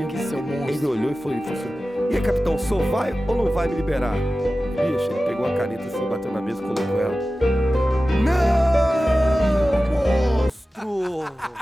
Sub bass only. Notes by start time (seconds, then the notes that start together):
2.12 G1
2.61 G#1
3.11 G1
3.77 G1
4.44 F1
7.41 C2
9.06 C2
9.39 A#1
9.72 A#1
10.05 C2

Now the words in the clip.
daqui, seu monstro. Ele olhou e falou, ele falou assim: E aí, capitão, o senhor vai ou não vai me liberar? E, bicho, ele pegou a caneta assim, bateu na mesa, colocou ela. Não, monstro!